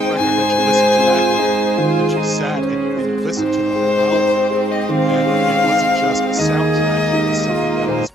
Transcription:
0.00 0.21 D#3 medium
0.00 0.16 G#3 medium
0.00 0.21 G#3 medium
0.00 0.21 C4 medium
0.00 0.16 D#4 medium
0.00 0.18 D#4 medium
0.00 3.37 C5 medium
0.00 0.18 G5 loud
0.00 0.18 G5 medium
0.17 1.74 G#2 medium
0.17 3.32 G#3 medium
0.17 0.40 C4 medium
0.17 3.36 G#4 medium
0.17 2.94 C5 medium
0.17 2.54 G#5 loud
0.39 0.60 D#4 medium
0.58 1.23 G#3 medium
0.58 0.79 C4 soft
0.78 0.97 D#4 medium
0.97 1.62 C4 medium
0.97 1.39 F4 medium
1.38 2.02 G#3 soft
1.38 1.78 D#4 medium
1.77 2.42 D#3 medium
1.77 2.17 F4 medium
2.16 2.82 G#3 soft
2.16 2.56 D#4 medium
2.56 2.99 C#4 medium
2.56 3.21 C5 soft
2.97 3.37 G#3 soft
2.97 3.37 C4 medium
3.37 4.84 G#2 medium
3.37 6.35 C4 medium
3.37 8.07 D#4 medium
3.37 6.35 G4 medium
3.37 6.35 C5 medium
3.37 4.73 C5 loud
3.75 4.36 G#3 soft
4.12 4.73 D#4 medium
4.51 5.11 G#3 soft
4.71 4.91 D#5 medium
4.88 5.49 D#3 soft
4.88 5.29 C4 medium
4.88 6.40 F5 loud
5.26 5.86 G#3 soft
5.26 5.66 C#4 medium
5.64 6.40 C4 medium
5.64 6.24 D#4 medium
6.02 6.39 G#3 soft
6.38 7.84 D#2 medium
6.38 8.07 G#3 medium
6.38 8.07 A#3 medium
6.38 7.16 G#4 medium
6.38 8.07 A#4 medium
6.38 7.88 D#5 medium
6.76 7.36 G#3 soft
7.13 7.73 D#4 medium
7.13 7.52 G4 medium
7.51 8.07 G#3 soft
7.51 7.90 F4 medium
7.88 8.07 A#2 soft
7.88 8.07 D#4 medium
7.88 8.07 C5 medium

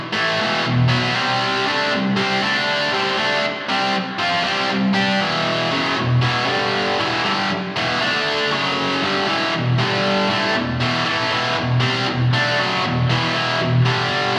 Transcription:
0.13 0.38 A2 medium
0.13 0.38 E3 medium
0.13 0.38 A3 loud
0.39 0.63 E2 medium
0.39 0.63 B2 medium
0.39 0.64 E3 medium
0.64 0.85 E2 medium
0.64 0.85 B2 medium
0.89 1.14 B2 medium
0.89 1.14 F#3 medium
0.89 1.14 B3 loud
1.14 1.65 C3 loud
1.14 1.65 G3 medium
1.14 1.65 C4 loud
1.67 1.91 D3 loud
1.67 1.91 A3 loud
1.67 1.91 D4 loud
1.92 2.12 C3 medium
1.92 2.12 G3 medium
2.16 2.41 C3 medium
2.16 2.41 G3 medium
2.16 2.42 C4 loud
2.42 2.92 D3 medium
2.42 2.92 A3 medium
2.42 2.92 D4 medium
2.92 3.17 C3 medium
2.92 3.17 G3 medium
2.92 3.18 C4 loud
3.17 3.43 D3 medium
3.17 3.43 A3 medium
3.17 3.43 D4 loud
3.44 muted distorted electric guitar stroke medium
3.69 3.92 C3 loud
3.69 3.94 G3 medium
3.69 3.94 C4 medium
3.94 muted distorted electric guitar stroke medium
4.18 4.43 F3 loud
4.18 4.43 C4 medium
4.18 4.44 F4 loud
4.43 4.69 C3 medium
4.43 4.69 G3 medium
4.43 4.69 C4 medium
4.71 4.91 C3 medium
4.71 4.91 G3 medium
4.94 5.20 G3 medium
4.94 5.20 D4 medium
4.94 5.20 G4 medium
5.21 5.71 E2 loud
5.21 5.71 B2 loud
5.21 5.71 E3 loud
5.72 5.96 F#2 loud
5.72 5.96 C#3 loud
5.72 5.97 F#3 loud
5.97 6.17 E2 medium
5.97 6.18 B2 medium
6.22 6.48 E2 medium
6.22 6.49 B2 medium
6.22 6.48 E3 loud
6.48 6.98 G2 medium
6.48 6.98 D3 medium
6.48 6.98 G3 loud
6.99 7.23 E2 medium
6.99 7.24 B2 medium
6.99 7.24 E3 medium
7.25 7.49 G2 medium
7.25 7.49 D3 medium
7.25 7.49 G3 loud
7.52 muted distorted electric guitar stroke medium
7.76 8.00 E2 medium
7.76 8.00 B2 medium
7.76 8.00 E3 loud
8.01 8.51 D3 medium
8.01 8.51 A3 medium
8.01 8.51 D4 loud
8.51 9.01 F#2 medium
8.51 9.01 C#3 medium
8.51 9.02 F#3 medium
9.03 9.26 G2 medium
9.03 9.27 D3 medium
9.03 9.27 G3 medium
9.27 9.52 E2 medium
9.27 9.52 B2 medium
9.27 9.52 E3 medium
9.53 9.73 E2 medium
9.53 9.73 B2 medium
9.78 10.28 G2 medium
9.78 10.29 D3 medium
9.78 10.29 G3 medium
10.29 10.54 A2 medium
10.29 10.54 E3 medium
10.29 10.54 A3 loud
10.55 10.75 E2 medium
10.55 10.75 B2 medium
10.80 11.05 E2 medium
10.80 11.05 B2 medium
10.80 11.04 E3 medium
11.05 11.30 A2 medium
11.05 11.30 E3 medium
11.05 11.30 A3 medium
11.30 11.55 E2 medium
11.30 11.56 B2 medium
11.30 11.56 E3 medium
11.56 11.76 E2 medium
11.56 11.77 B2 medium
11.80 12.06 C3 medium
11.80 12.06 G3 medium
11.80 12.06 C4 medium
12.06 12.27 E2 medium
12.06 12.28 B2 medium
12.33 12.58 D3 medium
12.33 12.58 A3 medium
12.33 12.58 D4 loud
12.58 12.82 F#2 medium
12.58 12.83 C#3 medium
12.58 12.83 F#3 medium
12.84 13.04 E2 medium
12.84 13.04 B2 medium
13.10 13.33 E2 medium
13.10 13.33 B2 medium
13.10 13.34 E3 loud
13.34 13.58 E2 medium
13.34 13.59 B2 medium
13.34 13.59 E3 medium
13.59 13.80 E2 medium
13.59 13.80 B2 medium
13.85 14.35 G2 medium
13.85 14.35 D3 medium
13.85 14.36 G3 loud

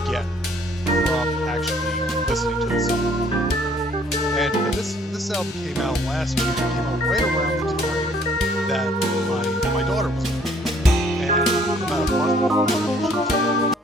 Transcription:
0.00 1.01 F1 medium
0.00 0.21 G#4 medium
0.44 hi-hat pedal medium
0.44 ride medium
0.86 1.03 D#3 medium
0.86 1.03 G3 medium
0.86 1.04 D4 medium
0.86 1.04 F4 medium
0.86 1.70 A#4 medium
0.86 ride soft
1.05 2.24 D#2 medium
1.05 kick soft
1.05 ride medium
1.67 2.31 C5 medium
1.67 hi-hat pedal medium
1.67 ride medium
2.09 snare soft
2.09 ride soft
2.28 3.46 A#1 medium
2.28 2.68 A#4 medium
2.28 kick soft
2.28 ride soft
2.69 3.27 D#3 soft
2.69 3.27 G3 medium
2.69 3.27 D4 medium
2.69 3.27 F4 medium
2.69 2.90 A#4 loud
2.89 3.28 F4 medium
2.89 hi-hat pedal soft
2.89 ride medium
3.31 3.48 D3 medium
3.31 3.49 G3 medium
3.31 3.49 C4 medium
3.31 3.49 F4 medium
3.31 3.49 G4 medium
3.50 4.49 D2 medium
3.50 3.90 A4 medium
3.50 kick soft
3.50 ride medium
3.93 4.02 G4 medium
4.11 4.70 A4 medium
4.11 hi-hat pedal medium
4.11 ride medium
4.52 4.71 G#2 medium
4.52 4.71 G3 medium
4.52 4.71 B3 medium
4.52 4.71 F4 medium
4.52 4.71 G#4 medium
4.52 ride soft
4.72 5.51 G2 medium
4.72 kick soft
4.72 ride medium
5.34 hi-hat pedal soft
5.34 ride medium
5.54 5.73 F2 medium
5.75 5.94 D2 medium
5.75 5.93 F3 medium
5.75 5.94 A#3 medium
5.75 5.94 D#4 medium
5.75 ride soft
5.95 6.53 C2 medium
5.95 kick soft
5.95 ride medium
6.37 6.96 F4 medium
6.37 snare medium
6.37 ride medium
6.57 7.14 B1 medium
6.57 6.95 F3 medium
6.57 6.95 A#3 medium
6.57 6.95 D#4 medium
6.57 hi-hat pedal medium
7.01 7.20 A#4 medium
7.18 8.37 D#2 medium
7.18 8.13 F3 medium
7.18 8.13 A#3 medium
7.18 8.14 D#4 medium
7.18 7.62 C5 medium
7.18 kick soft
7.18 ride medium
7.62 7.81 G4 medium
7.79 hi-hat pedal medium
7.79 ride medium
7.83 8.11 A#4 medium
8.14 8.22 G4 medium
8.21 ride soft
8.26 10.03 A#4 medium
8.41 9.59 G2 medium
8.41 kick soft
8.41 ride medium
9.02 9.40 F3 soft
9.02 9.40 A#3 medium
9.02 9.40 C#4 medium
9.02 hi-hat pedal medium
9.02 ride medium
9.44 ride soft
9.63 10.41 C2 medium
9.63 10.58 A#3 soft
9.63 10.59 E4 soft
9.63 10.59 G#4 medium
9.63 kick soft
9.63 ride soft
10.24 snare soft
10.24 hi-hat pedal medium
10.44 10.63 E2 medium
10.44 snare medium
10.64 10.84 D#2 medium
10.64 snare medium
10.85 11.63 F2 medium
10.85 11.23 F3 medium
10.85 11.24 G#3 medium
10.85 11.24 D#4 medium
10.85 11.24 G4 medium
10.85 kick medium
10.85 crash medium
11.29 11.77 F4 medium
11.29 11.76 G#4 medium
11.46 snare medium
11.46 hi-hat pedal medium
11.46 ride medium
11.66 11.86 G2 medium
11.81 11.89 F#4 medium
11.86 12.06 E2 medium
11.86 12.07 D#4 medium
11.86 12.09 G4 medium
11.86 ride soft
12.07 13.06 G#2 medium
12.07 12.48 C4 medium
12.07 12.47 F4 medium
12.07 kick soft
12.07 ride medium
12.50 12.65 C4 medium
12.50 12.66 D#4 medium
12.66 12.74 F4 medium
12.66 snare medium
12.66 hi-hat pedal soft
12.66 ride medium
12.74 12.86 D#4 medium
12.87 12.99 C4 medium
12.99 13.11 D#4 medium
13.03 13.12 E4 medium
13.10 13.20 G#2 soft
13.10 13.30 D4 medium
13.10 13.32 F4 medium
13.10 ride soft
13.29 13.74 A#2 medium
13.29 13.74 G#3 medium
13.29 13.74 D4 medium
13.29 13.74 G4 medium
13.29 kick soft
13.29 ride medium

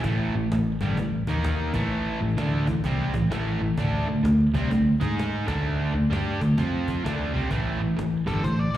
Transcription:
0.04 0.32 A1 loud
0.04 0.33 A2 medium
0.04 0.33 E3 medium
0.04 0.34 A3 medium
0.04 cajon bass loud
0.35 0.50 A1 medium
0.35 0.48 A2 medium
0.35 0.48 E3 medium
0.51 0.79 A1 medium
0.51 0.75 A2 medium
0.51 0.76 E3 medium
0.51 cajon slap loud
0.81 0.96 G1 medium
0.81 0.97 G2 medium
0.81 0.97 D3 medium
0.81 0.97 G3 medium
0.81 cajon bass medium
0.97 1.25 A1 medium
0.97 1.22 A2 medium
0.97 1.22 E3 medium
0.97 cajon bass medium
1.27 1.71 D#2 medium
1.27 1.73 D#3 loud
1.27 1.74 A#3 loud
1.27 1.74 D#4 loud
1.27 cajon bass medium
1.44 cajon slap loud
1.74 2.17 A1 medium
1.74 2.20 A2 medium
1.74 2.20 E3 medium
1.74 2.20 A3 medium
1.74 cajon bass loud
2.21 2.36 A1 medium
2.21 2.34 A2 medium
2.21 2.34 E3 medium
2.30 cajon slap soft
2.37 2.65 D2 loud
2.37 2.66 D3 medium
2.37 2.67 A3 loud
2.37 2.67 D4 medium
2.37 cajon slap loud
2.67 2.83 A1 medium
2.67 2.80 A2 medium
2.67 2.81 E3 medium
2.67 cajon bass medium
2.84 3.12 C2 loud
2.84 3.13 C3 medium
2.84 3.13 G3 medium
2.84 3.14 C4 loud
2.84 cajon bass medium
3.13 3.29 A1 medium
3.13 3.27 A2 medium
3.13 3.27 E3 medium
3.13 cajon bass medium
3.30 3.58 A1 medium
3.30 3.59 A2 medium
3.30 3.60 E3 medium
3.30 3.60 A3 loud
3.30 cajon slap loud
3.61 3.76 A1 medium
3.61 3.74 A2 medium
3.61 3.74 E3 medium
3.78 4.05 D2 loud
3.78 4.06 D3 medium
3.78 4.07 A3 medium
3.78 4.07 D4 loud
3.78 cajon bass loud
4.08 4.23 D2 medium
4.08 4.21 D3 medium
4.08 4.21 A3 medium
4.24 4.52 D2 medium
4.24 4.48 D3 medium
4.24 4.48 A3 medium
4.24 cajon slap loud
4.54 4.70 C2 medium
4.54 4.70 C3 medium
4.54 4.71 G3 medium
4.54 4.71 C4 loud
4.54 cajon bass medium
4.71 4.99 D2 medium
4.71 4.95 D3 medium
4.71 4.95 A3 medium
4.71 cajon bass medium
5.00 5.44 G#2 medium
5.00 5.46 G#3 loud
5.00 5.47 D#4 medium
5.00 5.47 G#4 loud
5.00 cajon bass medium
5.19 cajon slap loud
5.46 5.92 D2 medium
5.46 5.93 D3 medium
5.46 5.93 A3 medium
5.46 5.94 D4 loud
5.46 cajon bass loud
5.94 6.10 D2 medium
5.94 6.08 D3 medium
5.94 6.08 A3 medium
6.10 6.39 G2 medium
6.10 6.40 G3 medium
6.10 6.40 D4 medium
6.10 6.41 G4 loud
6.10 cajon slap medium
6.40 6.57 D2 medium
6.40 6.54 D3 medium
6.40 6.54 A3 medium
6.40 cajon bass medium
6.57 7.02 F2 medium
6.57 7.04 F3 medium
6.57 7.04 C4 medium
6.57 7.05 F4 loud
6.57 cajon bass medium
6.88 cajon bass medium
7.04 7.33 D2 medium
7.04 7.33 D3 medium
7.04 7.34 A3 medium
7.04 7.33 D4 loud
7.04 cajon slap loud
7.33 7.50 C2 medium
7.33 7.50 C3 medium
7.33 7.51 G3 medium
7.33 7.50 C4 loud
7.50 7.79 A1 medium
7.50 7.79 A2 medium
7.50 7.79 E3 medium
7.50 7.81 A3 loud
7.50 cajon bass loud
7.80 7.96 A1 medium
7.80 7.94 A2 medium
7.80 7.94 E3 medium
7.97 8.26 A1 medium
7.97 8.21 A2 medium
7.97 8.22 E3 medium
7.97 cajon slap medium
8.26 8.44 G1 medium
8.26 8.44 G2 medium
8.26 8.43 D3 medium
8.26 8.44 G3 loud
8.26 8.44 A4 medium
8.26 cajon bass medium
8.43 8.73 A1 medium
8.43 8.68 A2 medium
8.43 8.69 E3 medium
8.43 8.60 C5 medium
8.43 cajon bass medium
8.59 8.77 D5 medium
8.74 8.77 D#3 loud

